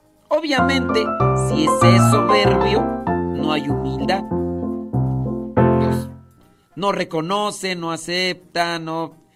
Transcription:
0.58 F2 F3 F5 C6 F6
0.89 A3 C4 F4 D5 D6
1.06 E5 E6
1.20 C2 C3 D5 D6
1.50 A3 C4 F4
1.67 C5 C6
1.81 A#1 A#2 D5 D6
1.98 E5 E6
2.12 A#3 D4 F4 D5 D6
2.29 C5 G5 C6
2.44 C2 C3
2.61 A4 A5
2.76 A#3 C4 E4 G4 G5
3.07 F2 F3 A4 F5 A5
3.38 A3 C4 F4
3.69 C2 C3
4.00 A3 C4 F4
4.31 F2 F3
4.62 A3 C4 F4
4.93 C2 C3
5.25 A3 C4 F4
5.57 F2 C3 A3 C4 F4 A4

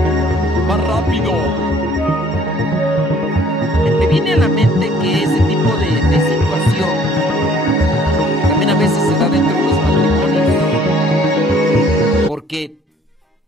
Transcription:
Already playing: D#2 G#3 C#4 F#4 A#5
0.05 D#3
0.31 F#2
0.43 D#3
0.56 A#2
0.69 F#3
0.94 G#2
1.07 F#2
1.19 A#2
1.32 A#2
1.45 D#2
1.58 D#3
1.70 D#2 D#3 A#5
1.83 A#2
1.92 D#2 G#3 D#5 A#5
2.08 D#3
2.34 F#2
2.47 D#3
2.59 A#2
2.64 F#4
2.72 F#3 C#5
2.97 D#3
3.10 D#3
3.23 D#3
3.35 F#2
3.61 A#2
3.74 D#2 A#4
3.86 A#2
3.99 D#2
4.12 D#3
4.25 A#4
4.37 F#2
4.50 D#3
4.63 A#2
4.75 F#3
5.01 D#3
5.14 D#3
5.26 D#3
5.39 F#2
5.65 A#2
5.77 D#2
5.90 A#2
6.02 D#2 B4
6.16 D#3
6.41 F#2
6.53 D#3
6.66 A#2
6.79 F#3 C#5
7.04 D#3
7.17 D#3
7.30 D#3 D#5
7.42 F#2
7.68 A#2
7.80 D#2 C#5
7.93 A#2
8.06 D#2
8.18 D#3
8.44 F#2
8.57 D#3
8.69 A#2
8.82 F#3
9.08 G#2
9.20 A#3
9.33 F#2
9.46 D#3
9.71 F#2
9.84 D#2 A#4
9.97 A#2
10.07 D#2 C#5
10.22 D#3
10.35 C#5
10.47 F#2 D#5
10.60 D#3
10.73 A#2
10.86 F#3 C#5
11.11 D#3
11.24 D#3
11.36 D#3 B4
11.49 F#2
11.75 A#2
11.88 D#2 A#4
12.00 A#2
12.13 D#2
12.26 D#3

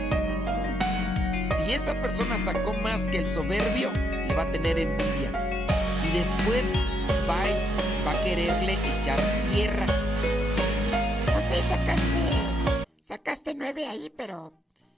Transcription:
Already playing: F#3 B3 D#4 G#4 C#5
0.11 F#1 F#3 D#5, kick, closed hi-hat
0.29 D#4
0.46 A#3 F5
0.64 D#4
0.80 F#5, snare, closed hi-hat
0.99 A#3
1.16 F#1 D#4, kick
1.33 F4
1.51 F#3 D#5, kick, closed hi-hat
1.69 D#4
1.87 A#3
2.04 D#4
2.21 F1 F4, snare, closed hi-hat
2.39 A#3
2.55 F1 D#4 C#5
2.73 F4
2.89 F#1 F#3 G#3 C#4 F#4, closed hi-hat
3.08 C#4
3.25 G#3
3.42 G#1 C#4
3.59 F#4 D#5, snare, closed hi-hat
3.78 G#3
3.95 F1 C#4, kick
4.13 F#4
4.30 F#1 F#3 C#5, kick, closed hi-hat
4.48 C#4
4.65 G#3 B4, kick
4.82 C#4
4.99 F#4 C#5, snare, closed hi-hat
5.17 G#3
5.34 F1 C#4 F5
5.52 F#4
5.68 F#1 F#3 G#3 A#3 C#4 F#4 G#4 D#5, kick, crash, ride
6.03 F#4 G#4
6.07 C#4
6.39 C#4, snare, ride, tambourine
6.74 F#1 A#4, kick
7.08 F#1 G#3 A#3 C#4 F#4 G#4 C#5, kick, ride
7.44 F#4 D#5
7.78 A#3 C#4 F#4 A#4 C#5, snare, ride, tambourine
7.82 G#4
8.14 F#4 D#5
8.48 G#1 G#2 D#3 G#3 B3 G#4 A#4 F5, ride
8.83 B3 D#4 G#4 A#4
8.87 G#3
9.18 B3 D#5, snare, ride, tambourine
9.53 G#1, kick
9.87 G#1 G#3 B3 G#4 C#5, kick, ride
10.23 D#4 B4
10.57 G#3 B3 G#4 A#4 C#5, snare, ride, tambourine
10.92 G#1 D#4 F5
11.26 A#1 A#2 F3 A#3 C#4 D#5, kick, ride
11.31 F4 A#4
11.62 F4
11.97 C#4, snare, ride, tambourine
12.32 A#1 A#4, kick
12.66 A#1 A#3 C#4 F4 A#4 C#5, kick, ride

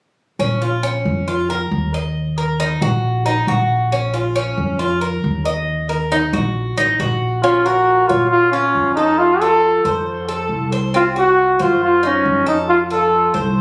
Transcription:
0.39 A#1 C#4
0.62 F4
0.83 C#4
1.05 F2
1.28 F4
1.50 A#4
1.71 D#2
1.94 D#5
2.38 A#4
2.60 D#4
2.81 A#1 F#4
3.26 D#4
3.47 A#1 F#4
3.92 C#4
4.14 F4
4.36 C#4
4.57 F2
4.79 F4
5.01 A#4
5.24 D#2
5.45 D#5
5.89 A#4
6.12 D#4
6.33 A#1 F#4
6.78 A1 D#4
6.99 A#1 F#4
7.43 C#4 F4
7.66 F#4 A#4
8.07 A#2 F4 C#5
8.30 F4
8.52 C#4 F4
8.75 F2
8.95 D#4 A4
9.18 F4
9.41 F4 A4
9.85 F2 C5
10.29 A4
10.49 C2
10.72 C5
10.94 C4 F4
11.16 F#4
11.59 F#2 F4 C5
11.84 F4
12.03 C#4 D#4
12.25 F2
12.46 D#4 A4
12.69 F4
12.90 F4 A4
13.34 C2 C5

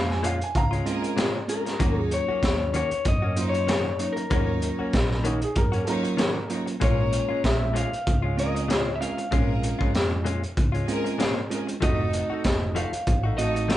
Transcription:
Already playing: F2 G#3 A#3 C#4 F4
0.09 G#5, muted clean electric guitar stroke, snare
0.23 A#2 G#3 C#4 F4 F5, closed hi-hat
0.41 G#5, muted clean electric guitar stroke, closed hi-hat
0.55 C#2 F5 A#5, kick, closed hi-hat
0.71 G#3 C#4 F4, closed hi-hat
0.85 G#3 A#3 C4 C#4 F4 G#4 A#4, muted clean electric guitar stroke, closed hi-hat
1.03 muted clean electric guitar stroke, closed hi-hat
1.16 A#2 G#3 C#4 F4, snare, closed hi-hat
1.48 G#3 C4 C#4 F4 G#4 A#4, muted clean electric guitar stroke, closed hi-hat
1.66 muted clean electric guitar stroke, snare, closed hi-hat
1.79 D#2 D#3 F#3 A#3 C#4 D#4 F4 F#4 C#5, kick, closed hi-hat
1.99 G#4
2.11 C#5, muted clean electric guitar stroke, closed hi-hat
2.29 A#3 C#4 F#4, muted fingered electric bass stroke
2.43 D#2, muted clean electric guitar stroke, kick, snare, closed hi-hat
2.60 muted clean electric guitar stroke
2.74 D#3 A#3 C#4 F#4 C#5, closed hi-hat
2.91 muted clean electric guitar stroke, muted fingered electric bass stroke, closed hi-hat
3.05 F#2 D#5, kick, closed hi-hat
3.22 A#3 C#4 F#4
3.36 F#3 A#3 C#4 D#4 F4 C5, muted clean electric guitar stroke, closed hi-hat
3.49 C#5
3.54 muted clean electric guitar stroke, closed hi-hat
3.67 D#3 A#3 C#4 F#4, snare, closed hi-hat
3.99 F#3 A#3 C#4 D#4 F#4 C#5, muted clean electric guitar stroke, closed hi-hat
4.13 A#4, muted clean electric guitar stroke
4.17 closed hi-hat
4.30 D#2 D#3 F#3 A#3 C#4 D#4 F4 F#4 A#4 C#5, kick, closed hi-hat
4.61 muted clean electric guitar stroke, closed hi-hat
4.79 A#3 C#4 F#4, muted fingered electric bass stroke
4.93 A#1, muted clean electric guitar stroke, kick, snare, closed hi-hat
5.10 muted clean electric guitar stroke, snare
5.24 D#3 A#3 C#4 D#4 F#4, closed hi-hat
5.41 G#4, muted clean electric guitar stroke, closed hi-hat
5.56 F#2 A#4, kick, closed hi-hat
5.72 A#3 C#4 F#4, closed hi-hat
5.84 F#3 A#3 C#4 D#4 F4 A4, muted clean electric guitar stroke, closed hi-hat
5.89 A#4 C#5
6.04 muted clean electric guitar stroke, closed hi-hat
6.17 D#3 A#3 C#4 F#4, snare, closed hi-hat
6.49 F#3 A#3 C#4 D#4 F4 F#4 C#5, muted clean electric guitar stroke, closed hi-hat
6.66 muted clean electric guitar stroke, closed hi-hat
6.80 A#1 A#2 G#3 A#3 C#4 F4 G#4 A#4 C#5, kick, closed hi-hat
7.12 muted clean electric guitar stroke, closed hi-hat
7.29 G#3 C#4 F4, muted fingered electric bass stroke
7.43 A#1 E5, muted clean electric guitar stroke, kick, snare, closed hi-hat
7.60 muted clean electric guitar stroke
7.74 A#2 G#3 C#4 F4 F5, closed hi-hat
7.91 muted clean electric guitar stroke, muted fingered electric bass stroke, closed hi-hat
8.07 C#2, kick, closed hi-hat
8.22 G#3 C#4 F4
8.37 G#3 A#3 C4 C#4 F4 G#4 A#4 D#5, muted clean electric guitar stroke, closed hi-hat
8.55 muted clean electric guitar stroke, closed hi-hat
8.68 A#2 G#3 C#4 F4, snare, closed hi-hat
8.84 C#5
8.96 E5
9.00 G#3 C4 C#4 F4 G#4 A#4 F5, muted clean electric guitar stroke, closed hi-hat
9.18 muted clean electric guitar stroke, closed hi-hat
9.31 A#1 A#2 G#3 C4 C#4 F4 G#4 A#4, kick, closed hi-hat
9.62 muted clean electric guitar stroke, closed hi-hat
9.79 G#3 C#4 F4, muted fingered electric bass stroke, kick
9.93 F2, muted clean electric guitar stroke, snare, closed hi-hat
10.11 muted clean electric guitar stroke
10.25 A#2 G#3 C#4 F4, closed hi-hat
10.43 muted clean electric guitar stroke, closed hi-hat
10.57 C#2, kick, closed hi-hat
10.72 G#3 C#4 F4, closed hi-hat
10.87 G#3 A#3 C4 C#4 F4 G#4 A#4, muted clean electric guitar stroke, closed hi-hat
11.04 muted clean electric guitar stroke, closed hi-hat
11.18 A#2 G#3 C#4 F4, snare, closed hi-hat
11.50 G#3 C4 C#4 F4 G#4 A#4, muted clean electric guitar stroke, closed hi-hat
11.67 muted clean electric guitar stroke, closed hi-hat
11.81 F1 F3 A3 C4 D#4 F#4 A4 D#5, kick, closed hi-hat
12.13 muted clean electric guitar stroke, closed hi-hat
12.30 A3 D#4 F#4, muted fingered electric bass stroke
12.44 F1, muted clean electric guitar stroke, kick, snare, closed hi-hat
12.62 muted clean electric guitar stroke
12.75 F3 A3 D#4 F#4 F5, closed hi-hat
12.93 muted clean electric guitar stroke, muted fingered electric bass stroke, closed hi-hat
13.07 A1, kick, closed hi-hat
13.24 A3 D#4 F#4
13.38 A3 C4 D#4 F#4 A4 D#5, muted clean electric guitar stroke, closed hi-hat
13.55 muted clean electric guitar stroke, closed hi-hat
13.68 F3 A3 D#4 F#4, snare, closed hi-hat

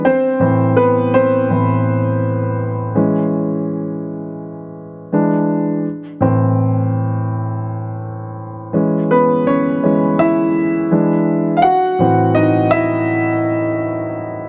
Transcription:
0.05 C4 C5
0.40 A2 E3 C4
0.76 B3 B4
1.14 C4 C5
1.50 A2 E3 C4
2.95 E3 G#3 C#4
5.12 E3 G#3 D4
6.21 A2 E3 C4
8.73 E3 G#3 C#4
9.11 B3 B4
9.47 C#4 C#5
9.83 E3 G#3 C#4
10.19 E4 E5
10.91 E3 G#3 D4
11.57 F5
11.62 F#4 F#5
11.99 A2 E3 C4
12.35 D#4 D#5
12.71 E4 E5

